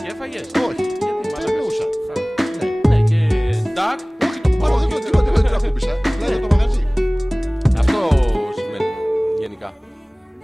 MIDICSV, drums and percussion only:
0, 0, Header, 1, 2, 480
1, 0, Start_track
1, 0, Tempo, 458015
1, 1543, Time_signature, 4, 2, 24, 8
1, 9916, End_track
2, 0, Start_track
2, 0, Title_t, "Drums"
2, 104, Note_on_c, 9, 42, 69
2, 209, Note_off_c, 9, 42, 0
2, 342, Note_on_c, 9, 42, 46
2, 401, Note_off_c, 9, 42, 0
2, 401, Note_on_c, 9, 42, 58
2, 461, Note_off_c, 9, 42, 0
2, 461, Note_on_c, 9, 42, 72
2, 521, Note_off_c, 9, 42, 0
2, 521, Note_on_c, 9, 42, 82
2, 578, Note_off_c, 9, 42, 0
2, 578, Note_on_c, 9, 42, 75
2, 581, Note_on_c, 9, 38, 121
2, 586, Note_on_c, 9, 39, 100
2, 683, Note_off_c, 9, 42, 0
2, 686, Note_off_c, 9, 38, 0
2, 691, Note_off_c, 9, 39, 0
2, 821, Note_on_c, 9, 42, 66
2, 881, Note_off_c, 9, 42, 0
2, 881, Note_on_c, 9, 42, 59
2, 941, Note_off_c, 9, 42, 0
2, 941, Note_on_c, 9, 42, 50
2, 1001, Note_off_c, 9, 42, 0
2, 1001, Note_on_c, 9, 42, 40
2, 1061, Note_off_c, 9, 42, 0
2, 1061, Note_on_c, 9, 42, 75
2, 1165, Note_off_c, 9, 42, 0
2, 1301, Note_on_c, 9, 42, 66
2, 1361, Note_off_c, 9, 42, 0
2, 1361, Note_on_c, 9, 42, 66
2, 1421, Note_off_c, 9, 42, 0
2, 1421, Note_on_c, 9, 42, 66
2, 1481, Note_off_c, 9, 42, 0
2, 1481, Note_on_c, 9, 42, 66
2, 1541, Note_off_c, 9, 42, 0
2, 1541, Note_on_c, 9, 42, 77
2, 1646, Note_off_c, 9, 42, 0
2, 1781, Note_on_c, 9, 42, 81
2, 1886, Note_off_c, 9, 42, 0
2, 1902, Note_on_c, 9, 42, 44
2, 2007, Note_off_c, 9, 42, 0
2, 2024, Note_on_c, 9, 42, 69
2, 2129, Note_off_c, 9, 42, 0
2, 2262, Note_on_c, 9, 42, 78
2, 2366, Note_off_c, 9, 42, 0
2, 2501, Note_on_c, 9, 42, 65
2, 2502, Note_on_c, 9, 38, 126
2, 2507, Note_on_c, 9, 39, 96
2, 2582, Note_off_c, 9, 42, 0
2, 2582, Note_on_c, 9, 42, 64
2, 2606, Note_off_c, 9, 38, 0
2, 2612, Note_off_c, 9, 39, 0
2, 2662, Note_off_c, 9, 42, 0
2, 2662, Note_on_c, 9, 42, 60
2, 2737, Note_off_c, 9, 42, 0
2, 2737, Note_on_c, 9, 42, 65
2, 2842, Note_off_c, 9, 42, 0
2, 2981, Note_on_c, 9, 36, 102
2, 2982, Note_on_c, 9, 42, 74
2, 3086, Note_off_c, 9, 36, 0
2, 3087, Note_off_c, 9, 42, 0
2, 3221, Note_on_c, 9, 42, 86
2, 3325, Note_off_c, 9, 42, 0
2, 3462, Note_on_c, 9, 42, 75
2, 3567, Note_off_c, 9, 42, 0
2, 3699, Note_on_c, 9, 46, 89
2, 3804, Note_off_c, 9, 46, 0
2, 3944, Note_on_c, 9, 42, 68
2, 4048, Note_off_c, 9, 42, 0
2, 4182, Note_on_c, 9, 42, 78
2, 4287, Note_off_c, 9, 42, 0
2, 4421, Note_on_c, 9, 42, 49
2, 4422, Note_on_c, 9, 38, 125
2, 4427, Note_on_c, 9, 39, 98
2, 4526, Note_off_c, 9, 42, 0
2, 4527, Note_off_c, 9, 38, 0
2, 4532, Note_off_c, 9, 39, 0
2, 4542, Note_on_c, 9, 42, 77
2, 4647, Note_off_c, 9, 42, 0
2, 4661, Note_on_c, 9, 42, 68
2, 4662, Note_on_c, 9, 36, 96
2, 4742, Note_off_c, 9, 42, 0
2, 4742, Note_on_c, 9, 42, 55
2, 4766, Note_off_c, 9, 36, 0
2, 4822, Note_off_c, 9, 42, 0
2, 4822, Note_on_c, 9, 42, 39
2, 4902, Note_off_c, 9, 42, 0
2, 4902, Note_on_c, 9, 42, 76
2, 5007, Note_off_c, 9, 42, 0
2, 5142, Note_on_c, 9, 42, 82
2, 5202, Note_off_c, 9, 42, 0
2, 5202, Note_on_c, 9, 42, 68
2, 5262, Note_off_c, 9, 42, 0
2, 5262, Note_on_c, 9, 42, 60
2, 5322, Note_off_c, 9, 42, 0
2, 5322, Note_on_c, 9, 42, 46
2, 5381, Note_off_c, 9, 42, 0
2, 5381, Note_on_c, 9, 42, 75
2, 5382, Note_on_c, 9, 36, 117
2, 5486, Note_off_c, 9, 42, 0
2, 5487, Note_off_c, 9, 36, 0
2, 5622, Note_on_c, 9, 36, 87
2, 5622, Note_on_c, 9, 42, 80
2, 5727, Note_off_c, 9, 36, 0
2, 5727, Note_off_c, 9, 42, 0
2, 5742, Note_on_c, 9, 42, 44
2, 5847, Note_off_c, 9, 42, 0
2, 5865, Note_on_c, 9, 42, 68
2, 5969, Note_off_c, 9, 42, 0
2, 6103, Note_on_c, 9, 42, 78
2, 6208, Note_off_c, 9, 42, 0
2, 6342, Note_on_c, 9, 42, 65
2, 6343, Note_on_c, 9, 38, 124
2, 6348, Note_on_c, 9, 39, 104
2, 6423, Note_off_c, 9, 42, 0
2, 6423, Note_on_c, 9, 42, 63
2, 6448, Note_off_c, 9, 38, 0
2, 6453, Note_off_c, 9, 39, 0
2, 6503, Note_off_c, 9, 42, 0
2, 6503, Note_on_c, 9, 42, 61
2, 6579, Note_off_c, 9, 42, 0
2, 6579, Note_on_c, 9, 42, 67
2, 6684, Note_off_c, 9, 42, 0
2, 6822, Note_on_c, 9, 36, 99
2, 6823, Note_on_c, 9, 42, 74
2, 6927, Note_off_c, 9, 36, 0
2, 6928, Note_off_c, 9, 42, 0
2, 7062, Note_on_c, 9, 42, 84
2, 7167, Note_off_c, 9, 42, 0
2, 7303, Note_on_c, 9, 42, 75
2, 7407, Note_off_c, 9, 42, 0
2, 7542, Note_on_c, 9, 42, 52
2, 7647, Note_off_c, 9, 42, 0
2, 7662, Note_on_c, 9, 42, 76
2, 7767, Note_off_c, 9, 42, 0
2, 7785, Note_on_c, 9, 42, 70
2, 7889, Note_off_c, 9, 42, 0
2, 8021, Note_on_c, 9, 36, 97
2, 8022, Note_on_c, 9, 42, 48
2, 8083, Note_off_c, 9, 42, 0
2, 8083, Note_on_c, 9, 42, 60
2, 8126, Note_off_c, 9, 36, 0
2, 8142, Note_off_c, 9, 42, 0
2, 8142, Note_on_c, 9, 42, 70
2, 8202, Note_off_c, 9, 42, 0
2, 8202, Note_on_c, 9, 42, 80
2, 8260, Note_off_c, 9, 42, 0
2, 8260, Note_on_c, 9, 42, 75
2, 8263, Note_on_c, 9, 38, 121
2, 8268, Note_on_c, 9, 39, 101
2, 8365, Note_off_c, 9, 42, 0
2, 8368, Note_off_c, 9, 38, 0
2, 8373, Note_off_c, 9, 39, 0
2, 8502, Note_on_c, 9, 36, 92
2, 8502, Note_on_c, 9, 42, 67
2, 8563, Note_off_c, 9, 42, 0
2, 8563, Note_on_c, 9, 42, 58
2, 8607, Note_off_c, 9, 36, 0
2, 8622, Note_off_c, 9, 42, 0
2, 8622, Note_on_c, 9, 42, 51
2, 8682, Note_off_c, 9, 42, 0
2, 8682, Note_on_c, 9, 42, 40
2, 8787, Note_off_c, 9, 42, 0
2, 9916, End_track
0, 0, End_of_file